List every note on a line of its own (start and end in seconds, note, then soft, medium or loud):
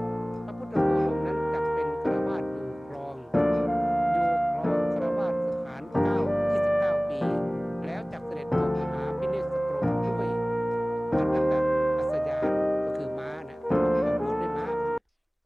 0.00 0.71 A#1 soft
0.00 0.71 A#2 soft
0.00 0.30 F3 soft
0.00 0.30 A#3 soft
0.00 0.31 D4 soft
0.00 0.30 F4 medium
0.00 0.43 A4 medium
0.75 3.31 D#2 medium
0.75 3.31 D#3 soft
0.75 1.60 G3 medium
0.75 1.61 C4 medium
0.75 1.60 D#4 soft
0.75 1.11 G4 medium
0.75 1.61 A#4 medium
1.09 2.38 A#4 medium
2.05 2.90 G3 medium
2.05 2.90 C4 medium
2.05 2.90 D#4 medium
2.05 2.90 A#4 medium
3.34 5.89 D2 medium
3.34 5.89 D3 medium
3.34 4.19 F3 medium
3.34 4.19 A#3 medium
3.34 4.19 D4 medium
3.34 4.19 A4 medium
3.34 3.65 D5 medium
3.68 4.60 F5 medium
4.64 5.48 F3 medium
4.64 5.48 A#3 medium
4.64 5.49 D4 medium
4.64 5.49 A4 medium
4.68 5.02 D5 medium
5.00 5.62 C5 medium
5.93 8.50 G1 soft
5.93 8.50 G2 soft
5.93 6.78 F3 medium
5.93 6.78 A#3 medium
5.93 6.78 D4 medium
5.93 6.78 G4 medium
5.93 6.27 A#4 medium
6.26 7.55 D5 medium
7.21 8.07 F3 medium
7.21 8.08 A#3 medium
7.21 8.08 D4 medium
7.21 8.08 G4 medium
8.20 8.55 A#4 medium
8.52 9.79 D2 medium
8.52 9.79 D3 soft
8.52 9.38 F3 medium
8.52 9.38 C4 medium
8.52 9.38 D4 medium
8.52 9.38 A4 medium
8.52 9.20 A4 medium
9.18 9.49 C5 medium
9.50 9.86 C5 medium
9.82 11.09 A#1 soft
9.82 11.08 A#2 soft
9.82 10.68 F3 medium
9.82 10.68 A#3 soft
9.82 10.68 D4 soft
9.82 10.68 A#4 medium
9.82 11.13 A#4 medium
11.12 13.66 D#2 medium
11.12 13.66 D#3 medium
11.12 11.97 G3 medium
11.12 11.97 C4 medium
11.12 11.97 D#4 medium
11.12 11.97 A#4 medium
11.12 12.11 C5 medium
12.09 13.38 D#5 medium
12.42 13.26 G3 medium
12.42 13.27 C4 soft
12.42 13.27 D#4 medium
12.42 13.27 A#4 medium
13.63 13.73 A#4 medium
13.70 14.98 D2 medium
13.70 14.98 D3 medium
13.70 14.54 F3 medium
13.70 14.55 A#3 medium
13.70 14.55 D4 soft
13.70 14.55 A4 medium
13.70 14.04 C5 medium
14.02 14.18 D5 medium
14.19 14.64 A4 medium
14.67 14.98 A#4 medium